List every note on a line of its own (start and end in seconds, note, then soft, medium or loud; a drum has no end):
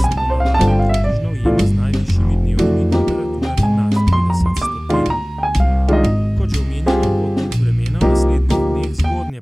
0.00 0.10 B1 medium
0.00 0.12 G#5 medium
0.11 0.59 C2 loud
0.11 ride medium
0.17 0.31 A5 loud
0.30 0.46 C5 medium
0.40 0.50 F5 loud
0.45 snare soft
0.54 0.62 A5 loud
0.59 1.08 G1 loud
0.59 0.91 D3 medium
0.59 0.91 G3 medium
0.59 0.91 C4 medium
0.59 0.91 F4 medium
0.59 hi-hat pedal medium
0.59 ride medium
0.67 0.81 G5 medium
0.79 0.95 F5 medium
0.89 1.00 E5 medium
0.94 ride medium
1.04 1.49 D5 medium
1.09 1.57 A1 medium
1.44 1.59 E3 medium
1.44 1.59 A3 medium
1.44 1.59 D4 medium
1.44 1.59 F4 medium
1.44 kick soft
1.58 2.07 G1 loud
1.58 hi-hat pedal medium
1.58 ride medium
1.93 snare soft
1.93 ride soft
2.08 2.56 F1 medium
2.08 ride medium
2.57 3.06 F2 medium
2.57 2.89 E3 medium
2.57 2.89 A3 medium
2.57 2.89 D4 medium
2.57 2.89 F#4 medium
2.57 hi-hat pedal soft
2.57 ride medium
2.91 3.34 F3 medium
2.91 3.35 A#3 medium
2.91 3.35 D#4 medium
2.91 3.35 G4 medium
2.91 snare soft
2.91 ride medium
3.07 3.55 D#2 medium
3.07 ride medium
3.42 3.59 G5 medium
3.42 snare soft
3.57 4.05 G#2 loud
3.57 hi-hat pedal medium
3.57 ride medium
3.63 3.93 G#5 medium
3.91 snare soft
3.91 ride soft
3.96 4.09 B5 medium
4.07 4.54 F2 medium
4.07 ride medium
4.13 4.26 C6 loud
4.30 4.42 A#5 medium
4.40 kick medium
4.46 4.59 C6 medium
4.56 5.04 D#2 medium
4.56 hi-hat pedal medium
4.56 ride medium
4.62 4.91 D6 loud
4.89 5.04 D#3 medium
4.89 5.04 G#3 medium
4.89 5.04 D4 medium
4.89 5.04 F4 medium
4.89 ride medium
4.94 5.07 C6 medium
5.06 5.53 D2 medium
5.06 ride medium
5.10 5.40 A#5 loud
5.38 5.40 G5 medium
5.43 5.56 G#5 medium
5.54 6.03 C2 loud
5.54 hi-hat pedal medium
5.54 ride medium
5.60 5.90 F5 medium
5.88 6.02 D#3 medium
5.88 6.02 G#3 medium
5.88 6.02 D4 medium
5.88 6.03 F4 medium
5.88 ride soft
5.93 7.01 D#5 medium
6.03 6.51 G#1 loud
6.03 ride medium
6.38 kick medium
6.52 7.00 C2 medium
6.52 hi-hat pedal medium
6.52 ride medium
6.86 7.48 C4 medium
6.86 7.49 F4 medium
6.86 7.48 G4 medium
6.86 7.48 G#4 medium
6.86 snare medium
6.86 ride soft
7.00 7.49 G1 medium
7.00 ride medium
7.37 snare soft
7.51 7.99 A#1 medium
7.51 hi-hat pedal medium
7.51 ride medium
7.86 ride soft
8.01 8.48 C2 loud
8.01 8.31 F3 medium
8.01 8.31 A#3 medium
8.01 8.31 D#4 medium
8.01 8.31 G4 medium
8.01 ride medium
8.49 8.97 D2 medium
8.49 8.80 F3 medium
8.49 8.80 A#3 medium
8.49 8.80 D#4 medium
8.49 8.80 G4 medium
8.49 hi-hat pedal medium
8.49 ride medium
8.83 ride medium
8.98 9.30 D#2 medium
8.98 ride medium
9.04 9.30 G5 medium